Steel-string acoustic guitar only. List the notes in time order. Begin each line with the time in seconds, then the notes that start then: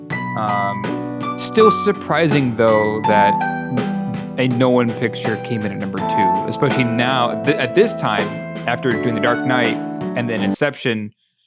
Already playing: D3
0.11 B2
0.87 B3 D4 F#4
1.59 F#4
1.96 D4
2.31 C3
2.68 D3
3.05 E2 E3 G3 B3 G4
3.79 G3 B3 G4
4.51 G4
4.89 B3
5.98 E2 E3 A3 C4 E4
6.73 A3 C4 E4
7.46 E4
7.82 C4
8.92 D3 A3 D4 F#4
9.63 E3
10.01 F#3
10.37 G2 D3 B3 D4 G4